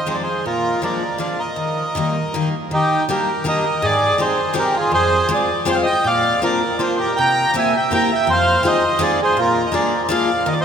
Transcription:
Already playing: D#5
0.06 F3 G#3 C4 D#4 G#4
0.11 C5 D5
0.23 G#4 C5
0.46 A#2 F4 A#4
0.82 F3 G#3 A#3 D4 A#4 D5
1.18 F3 G#3 A#3 D4 D5 F5
1.39 A#4 D#5
1.56 D#3
1.95 D#3 G3 A#3 D#4
2.34 D#3 G3 A#3 D#4
2.71 D#3 D#4 G4
3.09 G3 A#3 D4 D#4 G4 A#4
3.44 G3 A#3 D4 D#4 G4 A#4
3.48 D#5
3.82 G#2 G#4 D5
4.18 G#3 C4 D#4 G4 G#4 C5
4.53 G#3 C4 D#4 G4 G#4
4.58 G4 A#4
4.76 F4 G#4
4.92 F2 G#4 C5
5.29 G#3 C4 F4 G#4 C5
5.34 D5
5.65 G#3 C4 F4 G#4 C5
5.72 F5 G5
5.83 D#5 G5
6.04 A#2 D5 F5
6.42 A#3 C4 D4 F4 A#4 D5
6.79 A#3 C4 D4 F4 A#4 C5
6.97 G4 A#4
7.16 C3 G5 A#5
7.54 A#3 C4 E4 G4 A#4 E5
7.59 G#5
7.75 E5 G5
7.91 A#3 C4 E4 G4 A#4 G5
7.97 A#5
8.12 E5 G5
8.27 F2 C5
8.33 F5
8.63 G#3 C4 D#4 F4 G#4 C5
8.68 D#5
8.99 G#3 C4 D#4 F4 G#4
9.03 D5
9.22 G#4 C5
9.37 A#2 F4
9.41 A#4
9.66 D#5
9.72 G#3 A#3 D4 F4 G#4 A#4 D5
10.08 G#3 A#3 D4 F4 G#4 D5 F5
10.46 D#3 A#4 D#5
10.52 D5
10.61 C5

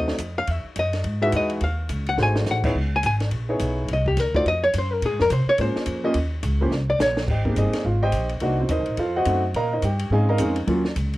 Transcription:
Already playing: D#2 A3 C4 D#4 F#4 C5 D#5
0.08 snare
0.18 F2, kick, hi-hat pedal, ride
0.38 F5
0.47 E2 E5, kick, ride
0.64 muted upright bass stroke
0.75 F#2 D#5, kick, hi-hat pedal, ride
0.93 snare, ride
1.04 G#2, kick, ride
1.22 G#3 D#4 E4 F#4 B4 E5
1.32 E2, kick, hi-hat pedal, ride
1.36 D#5
1.49 ride
1.61 D#2 F5, kick, ride
1.89 C#2, kick, hi-hat pedal, ride
2.07 F#5, ride
2.17 G#1 A3 D#4 F#4 G#4 C5, snare
2.23 G#5
2.36 snare
2.45 A1, snare, hi-hat pedal
2.51 F#5
2.64 B3 D#4 E4 G#4 C#5, kick, crash
2.75 C#2, kick
2.96 G#5
3.03 G#1 G#5, kick, hi-hat pedal, ride
3.20 snare, ride
3.31 A#1, kick, ride
3.49 B3 D#4 E4 G#4 C#5
3.60 B1, kick, hi-hat pedal, ride
3.88 C2, kick, ride
3.93 D#5
4.06 G4, kick
4.17 D2 A#4, kick, snare, hi-hat pedal, ride
4.34 A3 D#4 F4 F#4 C5 D5, kick
4.46 F2 D#5, kick, ride
4.64 C#5
4.74 F#2, kick, hi-hat pedal, ride
4.78 C5
4.93 A#4
5.02 A#2 G#4, kick, ride
5.10 G#2
5.19 F2 A#4, snare
5.30 C3 C5, kick, hi-hat pedal, ride
5.46 C#5, muted upright bass stroke
5.58 G#2 A#3 C#4 F4 G#4 C5, kick, ride
5.76 muted upright bass stroke, snare
5.86 F2, kick, hi-hat pedal, ride
6.04 A#3 C#4 F4 G4 D#5
6.14 D#2, kick, ride
6.43 C#2, kick, hi-hat pedal, ride
6.61 A#3 C#4 F4 G4 C5
6.71 C2, snare
6.90 D5
6.99 A#1 C#5, snare, hi-hat pedal
7.17 snare
7.28 G#1 G4 C5 D#5 G5, kick, crash
7.45 A#3 C4 D#4 G4 G#4 C5, kick
7.56 G1 D#4 G#4 C5 D#5, kick, hi-hat pedal, ride
7.73 snare, ride
7.85 G#1 F4 F5, kick
8.03 G4 C5 D#5 G5
8.12 A#1, kick, hi-hat pedal, ride
8.29 ride
8.40 C2 A#3 D4 D#4 F#4 C5 D#5 F#5, kick, ride
8.60 C4 D#4 F#4 C5
8.69 D#2 D#4 A#4 C5 D#5, kick, hi-hat pedal, ride
8.79 C2
8.86 A#1, ride
8.97 F2 F4 A4 C5 F5, kick, ride
9.16 F#4 C5 D#5 F#5
9.25 F#2 A3 C4 D#4 F#4, kick, hi-hat pedal, ride
9.54 A#2 A#4 D#5 F5 A#5, kick, ride
9.73 D#4 A#4 C5 D#5
9.82 G2 G4 G5, kick, hi-hat pedal, ride
9.99 ride
10.10 G#2 G#3 C4 C#4 D#4 G#4 D#5 F5 G#5, kick
10.29 A#4 D#5 F5 A#5
10.38 F2 G#3 C4 C#4 D#4, kick, hi-hat pedal, ride
10.56 ride
10.67 D#2 F#3 A#3 C#4 F4, kick, ride
10.85 snare
10.96 C#2, kick, hi-hat pedal, ride
11.13 ride

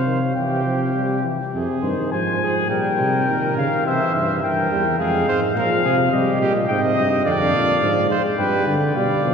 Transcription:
Already playing: C3 C5 F5
0.06 D#3
0.35 C3 E3 G4 G5
0.65 F3
0.94 G3
1.24 E3
1.53 F2 C3 G#4
1.82 G2 D#3 C5
2.12 G#2 F3 C5 G#5
2.42 G#4
2.69 A#2 G3 A#4 G5
2.99 C3
3.28 A#2 D#3
3.56 C#3 F5
3.85 C3 E3 C5 E5
4.14 G2 C5
4.42 G2 E3 A#4 G5
4.71 E2 G3
4.99 F2 G#3 G#4 F5
5.28 G#2 C5
5.56 A#2 F3 A#4 F5
5.85 C3 G#4
6.12 C3 G3 G4 D#5
6.40 A#2 G4
6.68 G#2 C3 D#5 G5
6.96 G2 D#5
7.24 F2 D3 D5 F5
7.32 G5
7.39 F5
7.53 A#2
7.81 G#2 F3
8.10 G#3 C5
8.38 G2 G3 B4 G5
8.67 D3 G5
8.95 B2 G3 D5 F5
9.24 B2 F3

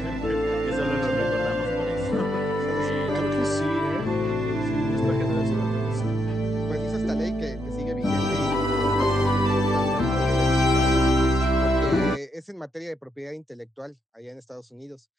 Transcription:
Already playing: A1 E3 A3 C4 D4 E4 C5 E5 A5
0.07 A2
0.12 A3
0.16 F4
0.21 A1 C4 A4 D5 F5
0.25 F3 D4
0.72 C5
1.18 A3 F4 D5
1.66 C4 B4
1.95 G2
2.00 B4
2.04 D4
2.09 A4 D5
2.13 G1 G2 G3 B3 B5
2.60 C4
3.08 D4 G4 D5
3.58 E4
3.89 A2
3.93 A3
3.98 C3
4.03 A1 A2 A3 D4 F#4 A4
4.07 C3 A3 C5 A5
4.55 E4
5.03 C3 C4 A4
5.53 B3 G4
5.86 A2 A3
5.95 D4
5.99 A2 A3 G4
6.03 G3 D4 A4 D5 G5
7.03 A3 D4 G4
7.57 B3
8.04 G1 G2 G3 B3 D4 G4 E5 G5 B5, tam-tam
8.30 D3
8.52 B3 B4 B5
8.79 D4
9.00 D4 G4 C5 D5 C6 D6
9.25 B4 B5
9.49 A4 A5
9.53 D5
9.77 G5
9.98 C2 C3 G3 E4 G4 C5 G5 E6
10.25 C4
10.49 G3
10.73 E4
10.95 E4 G4 C5
11.22 E4
11.43 E4 E5
11.70 G5
11.92 B1 B2 D4 B4 D5 G6

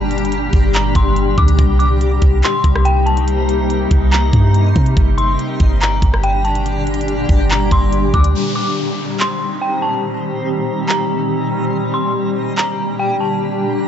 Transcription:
Already playing: G1 A#2 D3 G3 D4 G4 D5 A#5
0.11 closed hi-hat
0.18 closed hi-hat
0.25 closed hi-hat
0.32 closed hi-hat
0.53 G1, kick, open hi-hat
0.74 A#5, clap, closed hi-hat
0.95 G1 C6, kick, closed hi-hat
1.16 closed hi-hat
1.38 D2 D6, kick, closed hi-hat
1.48 closed hi-hat
1.59 C2 C3 A#3 D#4 C5 A#5, kick, closed hi-hat
1.79 D6, closed hi-hat
2.01 closed hi-hat
2.22 C2, kick, closed hi-hat
2.43 C6, clap, closed hi-hat
2.64 C2, kick, closed hi-hat
2.76 cross-stick
2.85 G5, closed hi-hat
3.06 A5, closed hi-hat
3.17 closed hi-hat
3.28 closed hi-hat
3.49 closed hi-hat
3.70 closed hi-hat
3.91 C2, kick, closed hi-hat
4.12 A#5, clap, closed hi-hat
4.33 G2, kick, closed hi-hat
4.54 closed hi-hat
4.76 C3, kick, closed hi-hat
4.86 closed hi-hat
4.96 G1 A#2 D3 G3 D4 G4 D5 A#5, kick, closed hi-hat
5.18 C6, closed hi-hat
5.39 closed hi-hat
5.60 G1, kick, closed hi-hat
5.81 A#5, clap, closed hi-hat
6.02 G1, kick, closed hi-hat
6.14 cross-stick
6.23 G5, closed hi-hat
6.45 A5, closed hi-hat
6.55 closed hi-hat
6.66 closed hi-hat
6.87 closed hi-hat
6.94 closed hi-hat
7.01 closed hi-hat
7.08 closed hi-hat
7.29 G1, kick, open hi-hat
7.50 A#5, clap, closed hi-hat
7.71 G1 C6, kick, closed hi-hat
7.92 closed hi-hat
8.14 D2 D6, kick, closed hi-hat
8.24 closed hi-hat
8.35 A#2 D#3 G3 C4 D#4 G4 C5 A#5, downlifter
8.56 D6
9.20 C6, clap
9.62 G5
9.82 A5
10.88 A#5, clap
11.73 D3 D4 G4 D5
11.94 C6
12.58 A#5, clap
12.99 G5
13.21 A5

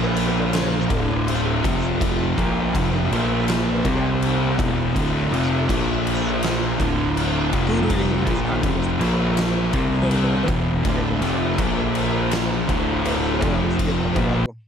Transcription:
Already playing: A#1 A#2 F3 A#3 F4 C5
0.16 crash
0.53 snare, crash
0.90 D1 D2 A2 D3, kick, crash
1.28 crash
1.64 F1 F2 C3 F3, kick, crash
2.01 kick, crash
2.36 A#1 A#2 F3 A#3, kick, crash
2.74 F1 F2 C3 F3, kick, crash
3.10 A#1 A#2 F3 A#3, crash
3.48 snare, crash
3.84 C2 C3 G3 C4, kick, crash
4.22 crash
4.55 E2 D4 A4 E5, kick
4.59 E1 B2 E3, crash
4.95 D1 D2 A2 D3, kick, crash
5.31 F1 F2 C3 F3, crash
5.68 A#1 A#2 F3 A#3 F4 C5, kick, crash
6.07 crash
6.43 snare, crash
6.79 D1 D2 A2 D3, kick, crash
7.17 crash
7.52 F1 F2 C3 F3, kick, crash
7.90 kick, crash
8.25 A#1 A#2 F3 A#3, kick, crash
8.62 F1 F2 C3 F3, kick, crash
8.99 A#1 A#2 F3 A#3, crash
9.37 snare, crash
9.73 C2 C3 G3 C4, kick, crash
10.11 crash
10.46 E1 E2 B2 E3 D4 A4 E5, kick, crash
10.84 D1 D2 A2 D3, kick, crash
11.19 F1 F2 C3 F3, crash
11.57 A#1 A#2 F3 A#3 F4 C5, kick, crash
11.95 crash
12.31 snare, crash
12.68 D1 D2 A2 D3, kick, crash
13.05 crash
13.42 F1 F2 C3 F3, kick, crash
13.79 kick, crash
14.16 A#1 A#2 F3 A#3, kick, crash

